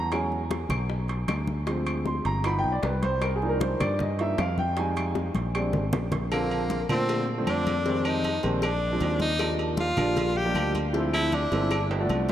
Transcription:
Already playing: E2 A#5
0.12 F#3 G#3 C#4 G#5, high bongo, high conga, high timbale, claves
0.32 high conga
0.51 high bongo, high conga, high timbale
0.69 B1, low conga, high timbale, claves
0.89 high bongo, high conga
1.08 high conga, high timbale
1.28 D2, high bongo, low bongo, high conga, high timbale, claves
1.47 high conga
1.67 F3 G#3 C4, high bongo, high conga, high timbale
1.86 high bongo, high conga, high timbale, claves
2.05 C6, high bongo, high conga
2.25 G1 A#5, high conga, high timbale
2.44 F3 B3 D#4 B5, high bongo, high conga, high timbale, claves
2.59 G5
2.64 B1, high bongo, high conga
2.72 D5
2.83 C2 B4, high bongo, low bongo, high conga, high timbale, low timbale
3.02 C5, high bongo, high conga, high timbale
3.22 A#4, high bongo, high conga, high timbale, claves
3.36 G#4
3.42 F3 A#3 D4 D#4, high conga
3.49 A#4
3.60 C5, high bongo, high conga, high timbale
3.80 G2 D5, low conga, high timbale, claves
3.99 D#5, high bongo, high conga, low conga
4.19 F3 A#3 D4 D#4 E5, high conga, high timbale
4.38 F2 F5, high bongo, low bongo, high conga, high timbale, low timbale, claves
4.58 G5, high conga
4.77 G3 G#3 D#4 G#5, high bongo, high conga, high timbale
4.96 high bongo, high conga, high timbale, claves
5.15 high bongo, high conga
5.35 A#1, high conga, high timbale
5.55 G3 G#3 C4 D4, high timbale, claves
5.73 G#1, low bongo, low conga
5.93 A#1, low bongo, low conga, high timbale, low timbale
6.12 low bongo, low conga, high timbale
6.31 D3 F3 A#3 C4 A4, cowbell, high conga, low agogo, claves
6.50 high conga, low agogo
6.70 cowbell, high conga
6.89 A#2 D3 F3 A3 C4, cowbell, low conga, low agogo, claves
7.09 cowbell, high conga, low agogo
7.28 high conga
7.38 D3 F3 A3 C4
7.47 F2 D4, cowbell, high conga, low agogo, claves
7.67 cowbell, high conga, low agogo
7.85 D#3 G3 G#3 C4, cowbell, high conga
8.05 D#4, high conga, low agogo, claves
8.24 cowbell, high conga, low agogo
8.43 A#1 D#3 G3 G#3 C4, cowbell, high conga, low agogo
8.62 D4, cowbell, high conga, low agogo, claves
8.82 high conga
8.92 F3 G#3 C4 D4
9.00 D#2, cowbell, high conga, low timbale, low agogo
9.20 D#4, cowbell, high conga
9.39 F3 G3 A#3 D4, cowbell, high conga, low agogo, claves
9.59 high conga, low agogo
9.77 F4, cowbell, high conga
9.97 A#1 F3 G3 A#3 D4, cowbell, low conga, low agogo, claves
10.16 cowbell, high conga, low conga, low agogo
10.36 G4, high conga
10.45 F3 G3 A#3 D4
10.55 D2, cowbell, high conga, low agogo, claves
10.75 cowbell, high conga, low agogo
10.93 F3 G#3 C4 E4, cowbell, high conga
11.13 E4, high conga, low agogo, claves
11.32 D4, cowbell, high conga, low agogo
11.51 G1 F3 G#3 C4 E4, cowbell, high conga, high timbale, low agogo
11.71 cowbell, high conga, low agogo, claves
11.91 high conga, low timbale
12.00 F3 A3 B3 D4
12.10 C2, cowbell, high conga, low agogo

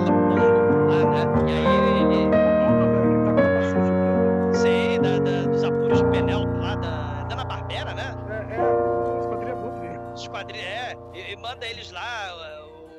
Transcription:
Already playing: G2 F3 C5
0.08 A#3 D4
0.37 A#3 D4 A#4
0.69 D3
1.03 A#3 D4
1.34 D#2
1.66 G3 C5
1.99 A#3 D#4
2.32 A#3 D#4 D#5
2.67 A#2
3.03 A#3 D#4
3.37 F#2 C#5
3.76 F#3
4.15 A#3
4.54 A#3 A#4
5.00 C#3
5.44 A#3
5.90 A#1 F2 A#4
8.58 F4 A#4
8.62 D5

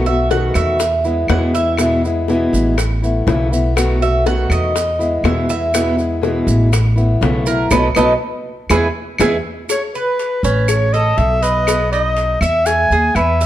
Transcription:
Already playing: B1
0.06 A3 B3 F#4 E5, high bongo, maracas
0.30 B2 D#3 A3 B3 F#4 F#5, high bongo, maracas
0.54 E2 E5, high bongo, claves, maracas
0.80 muted steel-string acoustic guitar stroke, high bongo, maracas
1.04 G#3 B3 E4, maracas
1.28 E2 B2 E3 G#3 B3 E4 F#5, high bongo, low bongo, claves, maracas
1.54 G#3 B3 E4 E5, high bongo, maracas
1.77 B2 E3 G#3 B3 E4, high bongo, claves, maracas
2.04 G#3 B3 E4, maracas
2.28 B2 E3 G#3 B3 E4, high bongo, maracas
2.53 A1, maracas
2.77 muted steel-string acoustic guitar stroke, high bongo, claves, maracas
3.02 A3 B3 E4, maracas
3.27 B1 C#3 E3 A3 B3 E4, high bongo, low bongo, maracas
3.51 A3 B3 E4, maracas
3.75 B2 D#3 A3 B3 F#4, high bongo, claves, maracas
4.01 A3 B3 F#4 E5, high bongo, maracas
4.26 B2 D#3 A3 B3 F#4 F#5, high bongo, maracas
4.50 E2 D#5, high bongo, claves, maracas
4.75 muted steel-string acoustic guitar stroke, high bongo, maracas
4.99 G#3 B3 E4, maracas
5.24 E2 B2 E3 G#3 B3 E4 E5, high bongo, low bongo, claves, maracas
5.48 G#3 B3 E4 E5, high bongo, maracas
5.74 B2 E3 G#3 B3 E4, high bongo, claves, maracas
5.97 G#3 B3 E4, maracas
6.22 B2 E3 G#3 B3 E4, high bongo, maracas
6.47 A1, maracas
6.72 muted steel-string acoustic guitar stroke, high bongo, claves, maracas
6.96 A3 B3 E4, maracas
7.21 B1 C#3 E3 A3 B3 E4, high bongo, low bongo, maracas
7.46 A3 B3 E4 A#4, maracas
7.71 B1 F#3 A3 B3 A4 B4 D#5, low bongo, claves, maracas
7.95 B1 F#3 A3 B3 A4 B4 D#5, low bongo, claves, maracas
8.70 E2 E3 G#3 B3 G#4 B4 E5, low bongo, claves, maracas
9.18 E2 E3 G#3 B3 G#4 B4 E5, low bongo, claves, maracas
9.69 C#5, cowbell, claves, maracas
9.95 B4, maracas
10.19 cowbell, maracas
10.43 A1 C#4 B4, maracas
10.68 C#5, cowbell, claves, maracas
10.93 A4 D#5, maracas
11.17 B1 E5, cowbell, maracas
11.43 B4 D#5, cowbell, maracas
11.67 B3, cowbell, claves, maracas
11.92 D#4 D#5, maracas
12.17 cowbell, maracas
12.41 E2 E5, claves, maracas
12.66 G#5, cowbell, maracas
12.90 D#2 G#4, maracas
13.15 E2 B4 E5, cowbell, claves, maracas
13.41 E5, maracas

